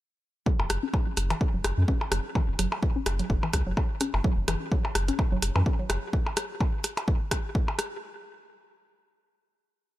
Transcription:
0.46 0.53 F#3 medium
0.46 kick loud
0.59 0.66 F#1 medium
0.59 percussion blips soft
0.70 0.78 F#1 medium
0.70 cross-stick medium
0.70 closed hi-hat medium
0.83 0.85 C#4 medium
0.94 kick loud
0.94 percussion blips soft
1.07 1.12 F#3 medium
1.17 1.33 F#1 medium
1.17 cross-stick soft
1.17 closed hi-hat medium
1.30 1.34 E3 medium
1.30 closed hi-hat soft
1.30 percussion blips soft
1.41 kick loud
1.54 1.60 F#1 medium
1.54 1.59 F#3 medium
1.64 1.72 F#1 medium
1.64 cross-stick medium
1.64 closed hi-hat medium
1.64 percussion blips soft
1.78 1.84 F#2 medium
1.88 1.91 C#4 medium
1.88 kick loud
2.01 percussion blips soft
2.12 2.20 F#1 medium
2.12 2.18 F#3 medium
2.12 cross-stick medium
2.12 closed hi-hat medium
2.35 2.40 E3 medium
2.35 kick loud
2.35 percussion blips soft
2.48 2.55 F#1 loud
2.59 2.67 F#1 medium
2.59 2.66 F#3 medium
2.59 cross-stick soft
2.59 closed hi-hat medium
2.72 percussion blips soft
2.83 kick loud
2.96 2.98 C#4 medium
3.06 3.21 F#1 medium
3.06 cross-stick medium
3.06 closed hi-hat medium
3.06 percussion blips soft
3.19 3.25 F#3 medium
3.19 closed hi-hat soft
3.30 3.38 F#1 loud
3.30 kick loud
3.43 3.46 E3 medium
3.43 percussion blips soft
3.53 3.61 C#2 medium
3.53 kick medium
3.53 cross-stick medium
3.53 closed hi-hat medium
3.67 3.73 F#1 medium
3.67 3.72 F#3 medium
3.77 kick loud
3.77 percussion blips soft
4.01 4.03 C#4 medium
4.01 cross-stick soft
4.01 closed hi-hat medium
4.14 4.20 F#1 loud
4.14 percussion blips soft
4.24 4.31 F#3 medium
4.24 kick loud
4.38 4.44 F#1 loud
4.48 4.56 F#1 medium
4.48 4.52 E3 medium
4.48 cross-stick medium
4.48 closed hi-hat medium
4.48 percussion blips soft
4.72 4.78 F#3 medium
4.72 kick loud
4.85 percussion blips soft
4.95 5.10 F#1 loud
4.95 cross-stick medium
4.95 closed hi-hat medium
5.08 5.10 C#4 medium
5.08 closed hi-hat soft
5.19 kick loud
5.19 percussion blips soft
5.32 5.38 F#1 loud
5.32 5.37 F#3 medium
5.42 5.50 F#1 medium
5.42 cross-stick soft
5.42 closed hi-hat loud
5.56 5.62 F#2 medium
5.56 5.59 E3 medium
5.56 percussion blips soft
5.66 kick loud
5.79 5.84 F#3 medium
5.90 5.98 F#1 medium
5.90 cross-stick medium
5.90 closed hi-hat medium
5.90 percussion blips soft
6.13 kick loud
6.26 percussion blips soft
6.37 cross-stick medium
6.37 closed hi-hat medium
6.61 kick loud
6.61 percussion blips soft
6.84 cross-stick soft
6.84 closed hi-hat medium
6.97 closed hi-hat soft
6.97 percussion blips soft
7.08 kick loud
7.31 kick medium
7.31 cross-stick medium
7.31 closed hi-hat loud
7.31 percussion blips soft
7.55 kick loud
7.68 percussion blips soft
7.79 cross-stick medium
7.79 closed hi-hat loud

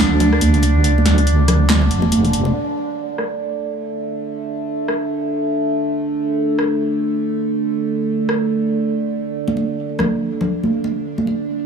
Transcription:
0.00 0.40 D2 loud
0.00 2.54 D3 medium
0.00 2.57 D4 medium
0.20 closed hi-hat medium
0.20 low conga medium
0.33 cross-stick medium
0.41 1.04 D2 loud
0.41 closed hi-hat medium
0.41 high conga medium
0.54 closed hi-hat soft
0.62 closed hi-hat medium
0.62 muted conga medium
0.84 closed hi-hat medium
0.98 high conga medium
1.05 1.89 D2 loud
1.05 snare medium
1.05 closed hi-hat medium
1.05 muted conga medium
1.18 closed hi-hat soft
1.27 closed hi-hat medium
1.48 cross-stick medium
1.48 open hi-hat loud
1.48 low conga loud
1.69 snare loud
1.69 clap medium
1.69 closed hi-hat medium
1.82 muted conga soft
1.90 2.53 F1 loud
1.90 closed hi-hat medium
2.02 muted conga medium
2.12 closed hi-hat medium
2.12 high conga medium
2.25 closed hi-hat soft
2.33 closed hi-hat medium
2.45 muted conga medium
2.55 11.66 D3 medium
2.55 9.38 A3 medium
3.18 cross-stick medium
4.88 cross-stick medium
6.59 cross-stick medium
8.29 cross-stick medium
9.35 11.66 D4 medium
9.48 high conga medium
9.57 muted conga soft
9.99 cross-stick medium
9.99 high conga medium
9.99 low conga medium
10.41 low conga medium
10.63 high conga medium
10.84 muted conga medium
11.18 high conga medium
11.27 muted conga soft

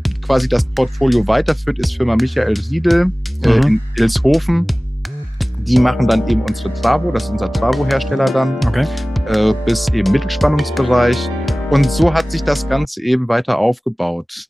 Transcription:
0.05 0.57 G#1 loud
0.05 kick loud
0.05 closed hi-hat medium
0.40 closed hi-hat medium
0.59 1.80 G#1 loud
0.59 kick medium
0.77 finger snap loud
0.77 closed hi-hat medium
1.12 closed hi-hat medium
1.48 closed hi-hat medium
1.83 2.87 D#2 loud
1.83 kick medium
1.83 closed hi-hat medium
2.20 finger snap loud
2.20 closed hi-hat medium
2.56 closed hi-hat medium
2.91 3.28 G1 loud
2.91 kick medium
2.91 closed hi-hat medium
3.26 3.43 D2 medium
3.26 closed hi-hat medium
3.44 4.13 G1 loud
3.44 kick medium
3.63 finger snap loud
3.63 closed hi-hat medium
3.98 closed hi-hat medium
4.16 4.53 G1 loud
4.16 kick loud
4.34 closed hi-hat medium
4.51 4.68 G2 medium
4.69 5.06 G1 loud
4.69 kick medium
4.69 closed hi-hat medium
5.05 5.24 D3 loud
5.05 finger snap loud
5.05 closed hi-hat medium
5.23 5.40 G1 medium
5.41 5.75 B1 loud
5.41 kick medium
5.41 closed hi-hat medium
5.76 6.14 C2 loud
5.76 8.24 C3 medium
5.76 8.24 D#3 medium
5.76 6.73 G3 medium
5.76 8.24 A#3 medium
5.76 6.74 A#3 medium
5.76 6.74 D4 medium
5.76 6.75 D#4 medium
5.76 10.73 D5 medium
5.76 kick medium
5.76 closed hi-hat medium
6.11 6.29 A#1 loud
6.11 closed hi-hat medium
6.30 7.51 C2 loud
6.30 kick medium
6.48 finger snap loud
6.48 closed hi-hat medium
6.83 closed hi-hat medium
7.20 closed hi-hat medium
7.55 8.11 C2 loud
7.55 8.26 G3 medium
7.55 8.27 A#3 medium
7.55 8.26 D4 medium
7.55 8.28 D#4 medium
7.55 kick medium
7.55 closed hi-hat medium
7.73 cross-stick medium
7.91 finger snap loud
7.91 closed hi-hat medium
8.09 8.26 C3 medium
8.26 9.41 A3 medium
8.26 10.74 A3 medium
8.26 10.74 C4 medium
8.26 9.41 C4 medium
8.26 9.42 D4 medium
8.26 9.42 F4 medium
8.26 closed hi-hat medium
8.62 9.14 A#1 loud
8.62 kick loud
8.62 closed hi-hat medium
8.97 closed hi-hat medium
9.16 9.85 A1 medium
9.16 kick medium
9.34 finger snap loud
9.34 closed hi-hat medium
9.70 closed hi-hat medium
9.87 10.39 A#1 loud
9.87 kick loud
10.06 10.40 A4 medium
10.06 10.40 C5 medium
10.06 closed hi-hat medium
10.41 11.44 D#2 loud
10.41 10.59 G4 medium
10.41 10.58 A#4 medium
10.41 kick medium
10.41 closed hi-hat medium
10.59 10.76 F4 medium
10.59 10.78 F4 medium
10.59 10.93 A4 medium
10.59 10.76 A#4 medium
10.59 cross-stick loud
10.76 11.47 C#3 medium
10.76 11.34 G3 medium
10.76 11.47 G3 medium
10.76 11.34 C4 medium
10.76 11.34 C#4 medium
10.76 11.47 D#4 medium
10.76 11.35 F4 medium
10.76 10.94 G4 medium
10.76 10.94 C5 medium
10.76 finger snap loud
10.76 closed hi-hat medium
10.95 11.12 G4 medium
10.95 11.12 C#5 medium
11.12 11.30 F4 medium
11.12 11.29 A#4 medium
11.12 closed hi-hat medium
11.30 11.65 C#4 medium
11.30 11.64 G4 medium
11.48 12.00 G#1 loud
11.48 12.45 G3 medium
11.48 12.85 A#3 medium
11.48 12.45 A#3 medium
11.48 12.85 C4 medium
11.48 12.46 C4 medium
11.48 12.46 D#4 medium
11.48 12.85 A#4 medium
11.48 kick loud
11.48 closed hi-hat medium
11.83 closed hi-hat medium
12.02 12.85 G#1 loud
12.02 kick medium
12.20 finger snap loud
12.20 closed hi-hat medium
12.55 closed hi-hat medium

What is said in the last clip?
quasi das Portfolio weiterführt, ist Firma Michael Riedel äh, mhm. in Ilshofen. Die machen dann eben unsere Travo, das ist unser Travo-Hersteller dann, okay. äh, bis eben Mittelspannungsbereich. Und so hat sich das Ganze eben weiter aufgebaut.